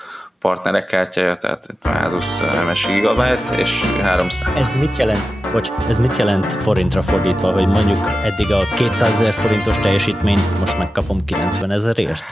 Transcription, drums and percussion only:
1.86 kick medium
1.86 closed hi-hat medium
2.18 closed hi-hat soft
2.51 snare medium
2.51 closed hi-hat medium
2.51 tambourine medium
2.84 closed hi-hat medium
3.17 kick medium
3.17 closed hi-hat medium
3.36 snare soft
3.49 closed hi-hat medium
3.82 snare loud
3.82 closed hi-hat medium
3.82 tambourine loud
4.15 kick medium
4.15 closed hi-hat medium
4.47 kick medium
4.47 closed hi-hat medium
4.80 closed hi-hat soft
5.13 snare loud
5.13 closed hi-hat medium
5.13 tambourine medium
5.46 closed hi-hat medium
5.78 kick medium
5.78 snare medium
6.11 high tom medium
6.44 mid tom medium
6.60 mid tom medium
6.76 floor tom medium
6.93 floor tom medium
7.08 kick loud
7.08 closed hi-hat medium
7.42 closed hi-hat medium
7.74 snare medium
7.74 closed hi-hat medium
7.74 tambourine loud
7.94 snare soft
8.07 closed hi-hat medium
8.40 kick medium
8.40 closed hi-hat medium
8.73 closed hi-hat medium
8.92 snare soft
9.04 snare loud
9.04 closed hi-hat medium
9.04 tambourine loud
9.38 closed hi-hat medium
9.70 kick medium
9.70 closed hi-hat medium
10.03 closed hi-hat medium
10.35 snare loud
10.35 closed hi-hat medium
10.35 tambourine loud
10.55 snare soft
10.68 closed hi-hat medium
11.01 kick medium
11.01 closed hi-hat medium
11.33 closed hi-hat medium
11.53 snare soft

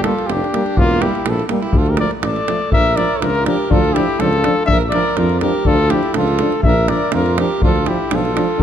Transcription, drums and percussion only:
0.04 davul high medium
0.19 davul high soft
0.30 davul high medium
0.44 davul high soft
0.54 davul high medium
0.66 davul high soft
0.77 davul low medium
0.91 davul high soft
1.02 davul high medium
1.15 davul high soft
1.26 davul high medium
1.39 davul high soft
1.49 davul high medium
1.63 davul high soft
1.73 davul low medium
1.86 davul high soft
1.97 davul high medium
2.11 davul high soft
2.23 davul high medium
2.36 davul high soft
2.48 davul high medium
2.72 davul low loud
2.86 davul high soft
2.97 davul high medium
3.22 davul high medium
3.35 davul high soft
3.46 davul high medium
3.71 davul low medium
3.84 davul high soft
3.96 davul high medium
4.20 davul high medium
4.33 davul high soft
4.44 davul high medium
4.68 davul low loud
4.81 davul high soft
4.92 davul high medium
5.17 davul high medium
5.29 davul high soft
5.41 davul high medium
5.65 davul low medium
5.79 davul high soft
5.90 davul high medium
6.03 davul high soft
6.14 davul high medium
6.28 davul high soft
6.39 davul high medium
6.52 davul high soft
6.63 davul low medium
6.88 davul high medium
7.12 davul high medium
7.26 davul high soft
7.38 davul high medium
7.62 davul low loud
7.76 davul high soft
7.86 davul high medium
8.11 davul high medium
8.25 davul high soft
8.37 davul high medium

